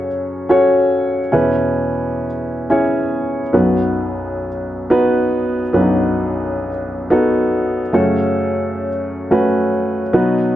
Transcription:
Already playing: F#2 C#3 C#4 F#4 A4 C#5
0.49 C#4 F#4 A4 C#5
1.32 E2 B2 C#4 E4 G#4 B4
2.70 C#4 E4 G#4 C#5
3.53 B1 F#2 B3 D#4 F#4 B4
4.90 B3 D#4 F#4 B4
5.73 B1 F#2 B3 D4 F#4 B4
5.80 D#4
7.10 B3 D#4 F#4 A4
7.93 F#2 C#3 A3 C#4 F#4 A4
9.31 A3 C#4 F#4 B4
10.13 B2 F#3 B3 D#4 F#4 B4

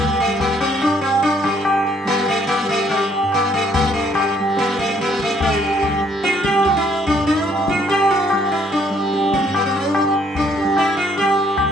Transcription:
Already playing: G2 D3 G3 A#3 G4
0.20 A3
0.27 G3
0.40 A#3, tabla tin, tabla ge
0.61 C4, tabla na
0.82 D4, tabla na
0.86 G2
1.01 C4
1.23 D4, tabla na
1.44 D3 G3, tabla na
1.65 G4, tabla na
1.86 G4
2.04 G3 A#3, tabla tin
2.28 A3
2.47 A#3, tabla na
2.62 G3
2.69 A3
2.89 G3, tabla na
3.12 G4
3.23 G2
3.32 A#3, tabla na
3.54 A3
3.74 A#3, tabla tin, tabla ge
3.80 D3
3.94 A3
4.14 G3, tabla na
4.37 G3 G4
4.57 A#3, tabla te
4.68 tabla te
4.79 A3, tabla ke
4.89 tabla te
4.97 G3 A#3, tabla te
5.09 tabla te
5.19 A3, tabla ke
5.30 tabla te
5.40 D3 G3 G4, tabla tin, tabla ge
5.63 G4
5.83 G4, tabla tin, tabla ge
6.00 G3
6.23 F4, tabla te
6.35 tabla te
6.43 G4, tabla ke
6.55 G3, tabla te
6.65 F4, tabla tin, tabla ge
6.77 E4
7.07 D4, tabla tin, tabla ge
7.17 G2
7.27 D#4
7.42 E4
7.47 G4, tabla te
7.59 tabla te
7.68 F4, tabla ke
7.74 D3
7.78 tabla te
7.89 G4, tabla na
8.11 F4
8.30 G3 G4, tabla na
8.52 E4
8.71 D4, tabla tin
8.90 G3 G4
9.13 G4, tabla te
9.24 tabla te
9.34 C4, tabla ke
9.44 G2, tabla te
9.54 A#3, tabla na
9.66 C4
9.76 D4
9.95 G4, tabla na
10.04 D3
10.35 D4, tabla tin, tabla ge
10.57 G4
10.64 G3
10.77 E4, tabla na
10.97 F4
11.18 G3 G4, tabla na
11.38 G4
11.57 G4, tabla na, tabla ge

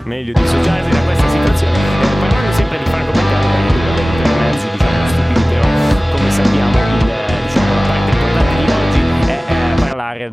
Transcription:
0.34 E1 E2 E3 B4 E5 G#5, kick, ride
0.64 E1 E2, ride
0.90 E1 E2, snare, ride
1.19 D2 D3 D4, kick, ride
1.47 E1 E2, kick, ride
1.75 G1 G2 G3, ride
2.03 snare, ride
2.31 A1 A2 A3, kick, ride
2.58 muted picked electric bass stroke, muted distorted electric guitar stroke, kick, ride
2.86 E1 E2, ride
3.13 G1 G2 G3, snare, ride
3.42 ride
3.69 E1 E2 E3, kick, ride
3.97 ride
4.24 D2 D3 D4, snare, ride
4.53 muted picked electric bass stroke, muted distorted electric guitar stroke, ride
4.79 E1 E2 E3 B4 E5 G#5, kick, crash
5.09 E1 E2, ride
5.35 E1 E2, snare, ride
5.63 D2 D3 D4, kick, ride
5.90 E1 E2, kick, ride
6.17 G1 G2, ride
6.21 G3
6.45 snare, ride
6.73 A1 A2 A3, kick, ride
7.00 muted picked electric bass stroke, muted distorted electric guitar stroke, kick, ride
7.28 E1 E2, ride
7.56 G1 G2 G3, snare, ride
7.85 ride
8.12 A#1 A#2 A#3, kick, ride
8.40 E1 E2 E3, kick, ride
8.67 G1 G2 G3, snare, ride
8.95 E1 E2 E3, kick, ride
9.20 B4 E5 G#5, muted distorted electric guitar stroke, kick, snare, open hi-hat
9.49 E1 E2 E3
9.78 muted distorted electric guitar stroke, kick, snare, open hi-hat

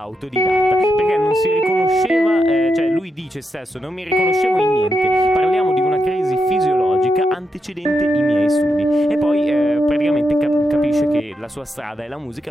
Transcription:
0.36 F#4
0.83 G#4
1.31 A4
1.63 F#4
2.10 E4
4.12 F#4
4.59 G#4
4.91 F#4
7.85 D4

